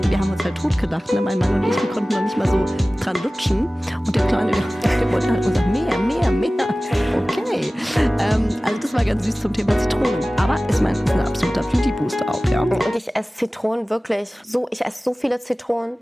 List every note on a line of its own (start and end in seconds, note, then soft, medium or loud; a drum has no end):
0.00 0.88 E2 loud
0.00 0.89 G3 medium
0.00 0.90 B3 medium
0.00 0.90 D4 medium
0.00 0.91 F#5 medium
0.00 kick medium
0.00 closed hi-hat medium
0.00 shaker soft
0.06 1.09 G4 medium
0.22 shaker soft
0.39 cross-stick loud
0.39 shaker medium
0.59 shaker soft
0.70 kick medium
0.70 closed hi-hat medium
0.70 shaker soft
1.07 1.62 B4 loud
1.07 shaker medium
1.30 shaker soft
1.41 1.72 G2 medium
1.41 2.33 G3 medium
1.41 2.33 B3 medium
1.41 2.34 D4 medium
1.41 2.34 F#4 medium
1.41 kick medium
1.41 closed hi-hat medium
1.41 shaker soft
1.63 2.08 B4 loud
1.78 cross-stick loud
1.78 shaker medium
1.94 shaker soft
2.11 2.44 A4 medium
2.11 closed hi-hat medium
2.11 shaker soft
2.44 2.76 E2 loud
2.44 3.66 G3 medium
2.44 3.66 B3 medium
2.44 3.67 D4 medium
2.44 3.33 G4 medium
2.44 3.67 A4 medium
2.44 kick loud
2.44 shaker medium
2.67 shaker soft
2.79 2.97 F#2 medium
2.79 kick medium
2.79 closed hi-hat medium
2.79 shaker soft
2.98 shaker soft
3.15 cross-stick loud
3.15 shaker medium
3.33 3.80 F#4 medium
3.33 shaker soft
3.46 4.08 E2 medium
3.46 kick medium
3.46 closed hi-hat medium
3.46 shaker soft
3.83 shaker medium
4.05 shaker soft
4.16 4.48 G2 medium
4.16 4.86 G3 loud
4.16 4.83 B3 medium
4.16 4.87 D4 medium
4.16 4.85 F#4 loud
4.16 kick medium
4.16 closed hi-hat medium
4.16 shaker soft
4.53 4.83 E2 medium
4.53 cross-stick loud
4.53 shaker medium
4.69 shaker soft
4.83 6.26 G#1 loud
4.83 6.06 A#3 medium
4.83 6.07 B3 loud
4.83 6.07 D#4 medium
4.83 6.07 F#4 loud
4.83 kick loud
4.83 closed hi-hat medium
4.83 shaker soft
5.21 5.57 F#4 medium
5.21 shaker medium
5.42 shaker soft
5.55 5.92 G#4 loud
5.55 kick medium
5.55 closed hi-hat medium
5.55 shaker soft
5.74 shaker soft
5.91 6.26 A#4 loud
5.91 cross-stick loud
5.91 shaker medium
6.10 shaker soft
6.22 kick medium
6.22 closed hi-hat medium
6.22 shaker medium
6.27 6.61 F#4 medium
6.59 10.01 G#4 loud
6.59 shaker medium
6.82 shaker soft
6.91 7.24 F#1 medium
6.91 7.83 A#3 medium
6.91 7.84 B3 medium
6.91 7.84 D#4 medium
6.91 7.85 G#4 medium
6.91 kick loud
6.91 closed hi-hat medium
6.91 shaker soft
7.29 cross-stick loud
7.29 shaker medium
7.45 shaker soft
7.62 closed hi-hat medium
7.62 shaker soft
7.96 8.27 G#1 loud
7.96 9.17 A#3 medium
7.96 9.18 B3 medium
7.96 9.18 D#4 medium
7.96 9.19 G#4 medium
7.96 kick loud
7.96 shaker medium
8.19 shaker soft
8.31 8.49 F#1 medium
8.31 kick medium
8.31 closed hi-hat medium
8.31 shaker soft
8.50 shaker soft
8.67 cross-stick loud
8.67 shaker medium
8.86 shaker soft
8.98 9.60 G#1 loud
8.98 kick medium
8.98 closed hi-hat medium
8.98 shaker soft
9.22 shaker medium
9.35 shaker medium
9.57 shaker soft
9.68 10.00 F#1 medium
9.68 10.60 G#3 medium
9.68 10.60 B3 medium
9.68 10.61 D#4 medium
9.68 10.61 F#4 loud
9.68 10.01 D#5 medium
9.68 kick loud
9.68 closed hi-hat medium
9.68 shaker soft
10.04 10.35 A#1 medium
10.04 10.40 B4 loud
10.04 10.22 F#5 medium
10.04 cross-stick loud
10.04 shaker medium
10.21 10.37 G#5 medium
10.21 shaker soft
10.38 10.69 G1 medium
10.38 11.07 G#4 loud
10.38 10.70 A#5 medium
10.38 kick loud
10.38 closed hi-hat medium
10.38 shaker soft
10.57 shaker soft
10.71 11.92 G#1 loud
10.71 11.02 G#2 medium
10.71 11.02 B3 medium
10.71 11.03 D#4 medium
10.71 11.03 F#4 medium
10.71 11.03 A#4 medium
10.71 kick loud
10.71 shaker medium
10.94 shaker soft
11.06 12.28 G#2 medium
11.06 12.28 B3 medium
11.06 12.28 D#4 medium
11.06 12.29 F#4 medium
11.06 11.43 G#4 medium
11.06 12.29 C#5 medium
11.06 kick medium
11.06 closed hi-hat medium
11.06 shaker soft
11.25 shaker soft
11.43 11.78 A#4 loud
11.43 cross-stick loud
11.43 shaker medium
11.62 shaker soft
11.74 kick medium
11.74 closed hi-hat medium
11.74 shaker soft
11.78 12.11 G#4 medium
12.10 12.47 G#4 loud
12.10 shaker medium
12.33 shaker soft
12.44 12.75 B1 medium
12.44 12.78 F#4 medium
12.44 kick medium
12.44 closed hi-hat medium
12.44 shaker soft
12.81 12.97 A#4 loud
12.81 cross-stick loud
12.81 shaker medium